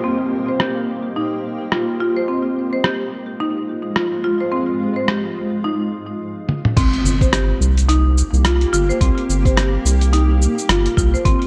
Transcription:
0.00 3.84 A#3 medium
0.00 0.47 C4 medium
0.00 3.94 G4 medium
0.00 6.21 C5 medium
0.00 6.21 D#5 medium
0.00 downlifter medium
0.48 0.59 C5 medium
0.60 1.15 G4 medium
0.60 cross-stick medium
1.16 1.71 D#4 medium
1.72 1.99 F4 medium
1.72 cross-stick medium
2.00 2.15 F4 medium
2.17 2.27 C5 medium
2.28 6.21 G#3 medium
2.28 2.71 C4 medium
2.61 6.20 F4 medium
2.73 2.84 C5 medium
2.84 3.39 G4 medium
2.84 cross-stick medium
3.40 3.95 D#4 medium
3.96 4.23 F4 medium
3.96 cross-stick loud
4.24 4.39 F4 medium
4.40 4.51 C5 medium
4.52 4.95 C4 medium
4.96 5.08 C5 medium
5.08 5.63 G4 medium
5.08 cross-stick medium
5.64 5.79 D#4 medium
6.49 high tom medium
6.65 mid tom medium
6.76 6.87 C2 loud
6.76 11.46 A#3 medium
6.76 7.20 C4 loud
6.76 kick loud
6.76 closed hi-hat medium
6.76 crash loud
6.76 impact medium
6.76 shaker soft
6.93 closed hi-hat soft
7.04 7.53 G1 medium
7.04 11.46 G4 medium
7.04 shaker medium
7.21 7.32 C5 medium
7.21 kick loud
7.21 closed hi-hat soft
7.21 shaker soft
7.33 7.88 G4 medium
7.33 cross-stick medium
7.33 closed hi-hat medium
7.33 shaker soft
7.60 8.23 C2 medium
7.60 shaker medium
7.78 closed hi-hat soft
7.78 shaker soft
7.89 8.44 D#4 medium
7.89 closed hi-hat medium
7.89 shaker soft
8.18 shaker medium
8.33 8.66 C2 medium
8.33 shaker soft
8.45 8.72 F4 medium
8.45 cross-stick loud
8.45 closed hi-hat medium
8.45 shaker soft
8.61 closed hi-hat soft
8.73 8.92 G1 medium
8.73 8.88 F4 loud
8.73 shaker medium
8.89 9.00 C5 medium
8.89 shaker soft
9.01 9.11 C2 medium
9.01 9.44 C4 loud
9.01 kick loud
9.01 closed hi-hat medium
9.01 shaker soft
9.18 closed hi-hat soft
9.29 9.78 G1 medium
9.29 shaker medium
9.45 9.56 C5 medium
9.45 kick loud
9.45 closed hi-hat soft
9.45 shaker soft
9.57 10.12 G4 medium
9.57 cross-stick loud
9.57 closed hi-hat medium
9.57 shaker soft
9.85 10.47 C2 medium
9.85 shaker medium
10.01 closed hi-hat soft
10.01 shaker soft
10.13 10.68 D#4 medium
10.13 closed hi-hat medium
10.13 shaker soft
10.42 shaker medium
10.58 shaker soft
10.69 10.88 G1 medium
10.69 10.96 F4 medium
10.69 cross-stick loud
10.69 closed hi-hat medium
10.69 shaker soft
10.86 closed hi-hat soft
10.97 11.16 C2 medium
10.97 11.12 F4 loud
10.97 kick loud
10.97 shaker medium
11.14 11.24 C5 medium
11.14 shaker soft
11.25 11.35 G#1 loud
11.25 11.46 C4 loud
11.25 kick loud
11.25 closed hi-hat medium
11.25 shaker soft
11.42 closed hi-hat soft

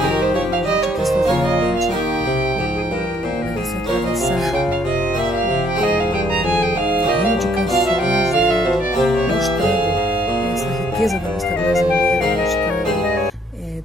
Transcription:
0.00 0.31 D#3 medium
0.00 0.36 D#3 medium
0.00 1.23 C4 medium
0.00 1.24 D#4 soft
0.00 0.98 G4 medium
0.00 1.25 G4 soft
0.00 0.23 A#4 medium
0.22 0.34 C5 medium
0.34 0.67 F3 medium
0.34 0.63 F3 medium
0.34 0.41 C#5 medium
0.52 0.58 F5 medium
0.66 0.97 G3 medium
0.66 0.95 G3 medium
0.66 0.84 D#5 medium
0.83 0.96 C#5 medium
0.97 1.28 D#3 medium
0.97 1.27 D#3 soft
0.97 1.30 C5 medium
1.25 1.61 C#3 medium
1.25 1.88 A#3 soft
1.25 1.90 F4 soft
1.25 1.94 F4 medium
1.25 1.91 A#4 soft
1.25 1.43 C#5 medium
1.29 1.58 C#3 soft
1.44 1.76 D#5 medium
1.61 1.93 A#2 soft
1.61 1.91 A#2 soft
1.76 1.92 F5 medium
1.89 2.23 A#3 soft
1.89 3.83 D#4 soft
1.89 2.52 G4 medium
1.89 3.84 A#4 soft
1.89 3.52 G5 medium
1.94 2.26 D#3 medium
1.94 2.23 D#3 soft
2.26 2.55 C3 soft
2.26 2.60 C3 soft
2.58 2.90 G#2 soft
2.58 2.88 G#2 soft
2.58 2.65 G4 medium
2.75 2.81 G#4 soft
2.91 3.05 G2 soft
2.91 3.21 G2 soft
2.91 3.25 A#4 medium
3.23 3.57 A#2 medium
3.23 3.53 A#2 soft
3.23 3.44 C5 medium
3.42 3.58 A#4 medium
3.55 3.87 G#2 soft
3.55 3.86 G#2 soft
3.55 3.88 G#4 soft
3.85 4.02 A#2 soft
3.85 4.18 A#2 soft
3.85 5.11 C#4 soft
3.85 5.18 F4 medium
3.85 5.12 A#4 soft
3.85 4.03 C#5 medium
4.06 4.20 D#5 medium
4.20 4.52 C3 medium
4.20 4.50 C3 soft
4.20 4.37 F5 medium
4.39 4.53 G#5 medium
4.52 4.84 C#3 medium
4.52 4.82 C#3 soft
4.52 4.60 G5 medium
4.71 4.77 F5 medium
4.85 5.17 C3 soft
4.85 5.14 C3 soft
4.85 5.20 D#5 medium
5.14 5.50 A#2 medium
5.14 5.45 A#2 soft
5.14 5.75 C4 soft
5.14 5.80 G4 medium
5.14 5.77 C5 soft
5.18 5.33 E5 medium
5.34 5.65 F5 medium
5.48 5.82 C3 medium
5.48 5.77 C3 soft
5.67 5.84 G5 medium
5.75 7.01 G#3 soft
5.75 7.01 C4 soft
5.75 7.02 C5 soft
5.80 6.09 G#2 soft
5.80 6.14 G#2 medium
5.80 7.09 G#4 medium
5.80 6.01 D#5 medium
6.00 6.13 F5 medium
6.11 6.40 G2 soft
6.11 6.43 G2 medium
6.11 6.20 G5 medium
6.31 6.45 A#5 medium
6.43 6.72 F2 soft
6.43 6.75 F2 medium
6.43 6.64 G#5 medium
6.62 6.78 G5 medium
6.75 7.09 G#2 medium
6.75 7.04 G#2 soft
6.75 7.10 F5 medium
7.03 7.35 A#2 medium
7.03 7.66 C#4 soft
7.03 7.67 G4 soft
7.07 7.38 A#2 medium
7.07 7.69 G4 medium
7.07 7.24 D#5 medium
7.24 7.32 F5 medium
7.38 7.66 G2 medium
7.38 7.69 G2 medium
7.56 7.62 G5 medium
7.67 7.98 B2 medium
7.67 8.01 B2 medium
7.67 8.91 D4 medium
7.67 8.92 F4 soft
7.67 8.74 F4 medium
7.71 7.86 F5 medium
7.87 8.00 E5 medium
8.01 8.30 C3 medium
8.01 8.32 C3 medium
8.01 8.32 G5 medium
8.33 8.66 D3 medium
8.33 8.62 D3 medium
8.33 8.52 F5 medium
8.50 8.66 E5 medium
8.64 8.95 B2 medium
8.64 8.94 B2 soft
8.64 8.81 C5 medium
8.82 8.96 D5 medium
8.92 9.28 C3 medium
8.92 9.58 A#3 soft
8.92 9.58 C4 soft
8.92 9.59 G4 soft
8.97 9.26 C3 soft
8.97 9.62 G4 medium
8.97 9.03 C5 medium
9.15 9.31 C#5 medium
9.28 9.60 E3 medium
9.28 9.59 E3 soft
9.28 9.61 E5 medium
9.58 9.93 F2 medium
9.58 10.23 G#3 soft
9.58 10.24 C4 soft
9.58 11.53 G#4 soft
9.58 11.21 F5 medium
9.63 9.92 F2 soft
9.63 10.90 G#4 medium
9.94 10.28 G#2 medium
9.94 10.24 G#2 soft
10.27 10.60 A#2 soft
10.27 10.57 A#2 soft
10.59 10.91 C3 soft
10.59 10.89 C3 soft
10.92 11.06 G#2 medium
10.92 11.22 G#2 soft
10.92 11.07 G#5 medium
11.09 11.16 G5 medium
11.24 11.54 G2 soft
11.24 11.56 G2 soft
11.41 11.58 F5 medium
11.56 12.22 F2 medium
11.56 12.17 F2 soft
11.56 12.17 C5 medium
11.56 11.73 D#5 medium
11.74 11.80 F5 medium
11.89 12.22 G5 medium
12.21 12.87 G#2 medium
12.21 12.81 G#2 soft
12.21 12.67 G#3 soft
12.21 12.67 C4 soft
12.21 12.68 G#4 soft
12.21 12.86 A#4 medium
12.21 12.36 F5 medium
12.37 12.72 D#5 medium
12.70 12.85 C#5 medium
12.84 13.30 G2 medium
12.84 13.30 G#3 soft
12.84 13.30 C4 soft
12.84 13.30 G#4 medium
12.84 13.30 G#4 soft
12.84 12.91 C5 medium
13.03 13.19 D#5 medium
13.17 13.30 C#5 medium

